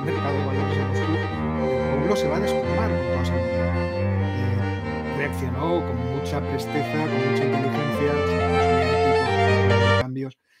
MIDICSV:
0, 0, Header, 1, 5, 480
1, 0, Start_track
1, 0, Key_signature, -2, "major"
1, 0, Tempo, 432588
1, 61, Time_signature, 3, 2, 24, 8
1, 4862, Tempo, 451128
1, 7262, Tempo, 436681
1, 10974, End_track
2, 0, Start_track
2, 0, Title_t, "Violin"
2, 0, Program_c, 0, 40
2, 75, Note_on_c, 0, 82, 78
2, 206, Note_on_c, 0, 79, 75
2, 222, Note_off_c, 0, 82, 0
2, 322, Note_on_c, 0, 82, 75
2, 339, Note_off_c, 0, 79, 0
2, 422, Note_on_c, 0, 79, 79
2, 439, Note_off_c, 0, 82, 0
2, 542, Note_off_c, 0, 79, 0
2, 553, Note_on_c, 0, 82, 84
2, 672, Note_on_c, 0, 79, 74
2, 689, Note_off_c, 0, 82, 0
2, 783, Note_on_c, 0, 82, 79
2, 799, Note_off_c, 0, 79, 0
2, 908, Note_on_c, 0, 79, 72
2, 924, Note_off_c, 0, 82, 0
2, 1013, Note_off_c, 0, 79, 0
2, 1019, Note_on_c, 0, 82, 84
2, 1149, Note_on_c, 0, 79, 75
2, 1165, Note_off_c, 0, 82, 0
2, 1274, Note_on_c, 0, 82, 78
2, 1290, Note_off_c, 0, 79, 0
2, 1383, Note_on_c, 0, 79, 77
2, 1400, Note_off_c, 0, 82, 0
2, 1497, Note_off_c, 0, 79, 0
2, 1744, Note_on_c, 0, 79, 87
2, 2208, Note_off_c, 0, 79, 0
2, 2225, Note_on_c, 0, 79, 91
2, 2689, Note_off_c, 0, 79, 0
2, 2697, Note_on_c, 0, 79, 90
2, 2929, Note_off_c, 0, 79, 0
2, 2954, Note_on_c, 0, 81, 84
2, 3178, Note_off_c, 0, 81, 0
2, 3197, Note_on_c, 0, 81, 80
2, 3659, Note_off_c, 0, 81, 0
2, 3668, Note_on_c, 0, 81, 82
2, 4135, Note_off_c, 0, 81, 0
2, 4146, Note_on_c, 0, 81, 80
2, 4378, Note_off_c, 0, 81, 0
2, 4631, Note_on_c, 0, 79, 79
2, 5086, Note_off_c, 0, 79, 0
2, 5093, Note_on_c, 0, 79, 71
2, 5315, Note_off_c, 0, 79, 0
2, 5321, Note_on_c, 0, 79, 68
2, 5556, Note_off_c, 0, 79, 0
2, 5563, Note_on_c, 0, 79, 66
2, 5802, Note_off_c, 0, 79, 0
2, 6046, Note_on_c, 0, 77, 66
2, 6523, Note_off_c, 0, 77, 0
2, 6528, Note_on_c, 0, 77, 65
2, 7007, Note_off_c, 0, 77, 0
2, 7029, Note_on_c, 0, 77, 71
2, 7254, Note_off_c, 0, 77, 0
2, 7260, Note_on_c, 0, 79, 108
2, 7390, Note_on_c, 0, 77, 93
2, 7406, Note_off_c, 0, 79, 0
2, 7492, Note_on_c, 0, 75, 109
2, 7509, Note_off_c, 0, 77, 0
2, 7746, Note_on_c, 0, 74, 108
2, 7763, Note_off_c, 0, 75, 0
2, 7868, Note_off_c, 0, 74, 0
2, 7879, Note_on_c, 0, 74, 106
2, 7967, Note_off_c, 0, 74, 0
2, 8108, Note_on_c, 0, 75, 103
2, 8157, Note_off_c, 0, 75, 0
2, 8234, Note_on_c, 0, 77, 111
2, 8282, Note_off_c, 0, 77, 0
2, 8354, Note_on_c, 0, 77, 104
2, 8401, Note_off_c, 0, 77, 0
2, 8472, Note_on_c, 0, 74, 110
2, 8699, Note_on_c, 0, 72, 112
2, 8716, Note_off_c, 0, 74, 0
2, 8835, Note_on_c, 0, 74, 112
2, 8851, Note_off_c, 0, 72, 0
2, 9072, Note_off_c, 0, 74, 0
2, 9077, Note_on_c, 0, 75, 114
2, 9200, Note_on_c, 0, 77, 127
2, 9216, Note_off_c, 0, 75, 0
2, 9293, Note_off_c, 0, 77, 0
2, 9299, Note_on_c, 0, 79, 127
2, 9420, Note_on_c, 0, 77, 127
2, 9436, Note_off_c, 0, 79, 0
2, 9661, Note_on_c, 0, 75, 127
2, 9677, Note_off_c, 0, 77, 0
2, 9780, Note_on_c, 0, 77, 120
2, 9796, Note_off_c, 0, 75, 0
2, 10025, Note_on_c, 0, 81, 127
2, 10041, Note_off_c, 0, 77, 0
2, 10146, Note_on_c, 0, 79, 127
2, 10162, Note_off_c, 0, 81, 0
2, 10262, Note_off_c, 0, 79, 0
2, 10268, Note_on_c, 0, 77, 127
2, 10376, Note_off_c, 0, 77, 0
2, 10383, Note_on_c, 0, 75, 127
2, 10470, Note_off_c, 0, 75, 0
2, 10626, Note_on_c, 0, 74, 127
2, 10672, Note_off_c, 0, 74, 0
2, 10744, Note_on_c, 0, 74, 127
2, 10974, Note_off_c, 0, 74, 0
2, 10974, End_track
3, 0, Start_track
3, 0, Title_t, "Violin"
3, 0, Program_c, 1, 40
3, 60, Note_on_c, 1, 70, 79
3, 185, Note_on_c, 1, 67, 78
3, 201, Note_off_c, 1, 70, 0
3, 316, Note_on_c, 1, 70, 72
3, 332, Note_off_c, 1, 67, 0
3, 443, Note_on_c, 1, 67, 74
3, 459, Note_off_c, 1, 70, 0
3, 552, Note_off_c, 1, 67, 0
3, 581, Note_on_c, 1, 70, 73
3, 673, Note_on_c, 1, 67, 79
3, 690, Note_off_c, 1, 70, 0
3, 796, Note_on_c, 1, 70, 80
3, 812, Note_off_c, 1, 67, 0
3, 919, Note_on_c, 1, 67, 69
3, 936, Note_off_c, 1, 70, 0
3, 1024, Note_off_c, 1, 67, 0
3, 1030, Note_on_c, 1, 70, 82
3, 1146, Note_on_c, 1, 67, 78
3, 1163, Note_off_c, 1, 70, 0
3, 1264, Note_on_c, 1, 70, 84
3, 1281, Note_off_c, 1, 67, 0
3, 1371, Note_on_c, 1, 67, 74
3, 1388, Note_off_c, 1, 70, 0
3, 1491, Note_off_c, 1, 67, 0
3, 1728, Note_on_c, 1, 72, 83
3, 2200, Note_off_c, 1, 72, 0
3, 2228, Note_on_c, 1, 72, 83
3, 2678, Note_off_c, 1, 72, 0
3, 2685, Note_on_c, 1, 72, 85
3, 2923, Note_off_c, 1, 72, 0
3, 2939, Note_on_c, 1, 72, 79
3, 3154, Note_off_c, 1, 72, 0
3, 3161, Note_on_c, 1, 72, 79
3, 3641, Note_off_c, 1, 72, 0
3, 3655, Note_on_c, 1, 72, 80
3, 4128, Note_off_c, 1, 72, 0
3, 4154, Note_on_c, 1, 72, 81
3, 4381, Note_off_c, 1, 72, 0
3, 4622, Note_on_c, 1, 70, 71
3, 5087, Note_off_c, 1, 70, 0
3, 5103, Note_on_c, 1, 70, 68
3, 5330, Note_off_c, 1, 70, 0
3, 5349, Note_on_c, 1, 70, 65
3, 5563, Note_off_c, 1, 70, 0
3, 5569, Note_on_c, 1, 70, 65
3, 5806, Note_off_c, 1, 70, 0
3, 6053, Note_on_c, 1, 69, 63
3, 6527, Note_off_c, 1, 69, 0
3, 6538, Note_on_c, 1, 69, 62
3, 7013, Note_off_c, 1, 69, 0
3, 7027, Note_on_c, 1, 69, 61
3, 7259, Note_off_c, 1, 69, 0
3, 7270, Note_on_c, 1, 65, 81
3, 7717, Note_off_c, 1, 65, 0
3, 7759, Note_on_c, 1, 65, 85
3, 8228, Note_off_c, 1, 65, 0
3, 8240, Note_on_c, 1, 65, 80
3, 8328, Note_off_c, 1, 65, 0
3, 8476, Note_on_c, 1, 67, 81
3, 8564, Note_off_c, 1, 67, 0
3, 8717, Note_on_c, 1, 69, 86
3, 9182, Note_off_c, 1, 69, 0
3, 9216, Note_on_c, 1, 69, 93
3, 9669, Note_off_c, 1, 69, 0
3, 9681, Note_on_c, 1, 69, 102
3, 10140, Note_off_c, 1, 69, 0
3, 10147, Note_on_c, 1, 70, 103
3, 10612, Note_off_c, 1, 70, 0
3, 10628, Note_on_c, 1, 70, 104
3, 10974, Note_off_c, 1, 70, 0
3, 10974, End_track
4, 0, Start_track
4, 0, Title_t, "Viola"
4, 0, Program_c, 2, 41
4, 56, Note_on_c, 2, 67, 90
4, 174, Note_on_c, 2, 63, 70
4, 191, Note_off_c, 2, 67, 0
4, 297, Note_on_c, 2, 67, 80
4, 314, Note_off_c, 2, 63, 0
4, 417, Note_on_c, 2, 63, 75
4, 433, Note_off_c, 2, 67, 0
4, 533, Note_off_c, 2, 63, 0
4, 540, Note_on_c, 2, 67, 77
4, 662, Note_on_c, 2, 63, 76
4, 678, Note_off_c, 2, 67, 0
4, 787, Note_on_c, 2, 67, 72
4, 804, Note_off_c, 2, 63, 0
4, 898, Note_on_c, 2, 63, 73
4, 915, Note_off_c, 2, 67, 0
4, 1017, Note_off_c, 2, 63, 0
4, 1023, Note_on_c, 2, 67, 80
4, 1132, Note_on_c, 2, 63, 76
4, 1148, Note_off_c, 2, 67, 0
4, 1246, Note_on_c, 2, 67, 81
4, 1263, Note_off_c, 2, 63, 0
4, 1364, Note_on_c, 2, 63, 74
4, 1381, Note_off_c, 2, 67, 0
4, 1487, Note_off_c, 2, 63, 0
4, 1735, Note_on_c, 2, 67, 83
4, 2200, Note_off_c, 2, 67, 0
4, 2206, Note_on_c, 2, 67, 76
4, 2680, Note_off_c, 2, 67, 0
4, 2698, Note_on_c, 2, 67, 84
4, 2929, Note_off_c, 2, 67, 0
4, 2946, Note_on_c, 2, 65, 79
4, 3174, Note_off_c, 2, 65, 0
4, 3188, Note_on_c, 2, 65, 81
4, 3654, Note_off_c, 2, 65, 0
4, 3660, Note_on_c, 2, 65, 76
4, 4124, Note_off_c, 2, 65, 0
4, 4130, Note_on_c, 2, 65, 77
4, 4369, Note_off_c, 2, 65, 0
4, 4632, Note_on_c, 2, 62, 71
4, 5087, Note_off_c, 2, 62, 0
4, 5093, Note_on_c, 2, 62, 63
4, 5316, Note_off_c, 2, 62, 0
4, 5323, Note_on_c, 2, 60, 68
4, 5560, Note_off_c, 2, 60, 0
4, 5573, Note_on_c, 2, 60, 66
4, 5808, Note_off_c, 2, 60, 0
4, 6053, Note_on_c, 2, 60, 64
4, 6527, Note_off_c, 2, 60, 0
4, 6535, Note_on_c, 2, 60, 61
4, 7011, Note_off_c, 2, 60, 0
4, 7023, Note_on_c, 2, 60, 59
4, 7257, Note_off_c, 2, 60, 0
4, 7746, Note_on_c, 2, 67, 101
4, 8243, Note_on_c, 2, 65, 84
4, 8260, Note_off_c, 2, 67, 0
4, 8707, Note_off_c, 2, 65, 0
4, 8714, Note_on_c, 2, 69, 105
4, 10114, Note_off_c, 2, 69, 0
4, 10155, Note_on_c, 2, 67, 117
4, 10630, Note_on_c, 2, 70, 115
4, 10646, Note_off_c, 2, 67, 0
4, 10974, Note_off_c, 2, 70, 0
4, 10974, End_track
5, 0, Start_track
5, 0, Title_t, "Cello"
5, 0, Program_c, 3, 42
5, 50, Note_on_c, 3, 43, 97
5, 1457, Note_off_c, 3, 43, 0
5, 1485, Note_on_c, 3, 39, 107
5, 1910, Note_off_c, 3, 39, 0
5, 1957, Note_on_c, 3, 39, 107
5, 2388, Note_off_c, 3, 39, 0
5, 2446, Note_on_c, 3, 39, 101
5, 2871, Note_off_c, 3, 39, 0
5, 2930, Note_on_c, 3, 41, 104
5, 3356, Note_off_c, 3, 41, 0
5, 3404, Note_on_c, 3, 41, 102
5, 3836, Note_off_c, 3, 41, 0
5, 3890, Note_on_c, 3, 41, 100
5, 4317, Note_off_c, 3, 41, 0
5, 4368, Note_on_c, 3, 43, 101
5, 4799, Note_off_c, 3, 43, 0
5, 4858, Note_on_c, 3, 43, 91
5, 5273, Note_off_c, 3, 43, 0
5, 5324, Note_on_c, 3, 39, 87
5, 5750, Note_off_c, 3, 39, 0
5, 5795, Note_on_c, 3, 41, 78
5, 6230, Note_off_c, 3, 41, 0
5, 6285, Note_on_c, 3, 41, 77
5, 6717, Note_off_c, 3, 41, 0
5, 6771, Note_on_c, 3, 41, 75
5, 7201, Note_off_c, 3, 41, 0
5, 7250, Note_on_c, 3, 46, 90
5, 8712, Note_on_c, 3, 41, 94
5, 8729, Note_off_c, 3, 46, 0
5, 10126, Note_off_c, 3, 41, 0
5, 10133, Note_on_c, 3, 43, 110
5, 10974, Note_off_c, 3, 43, 0
5, 10974, End_track
0, 0, End_of_file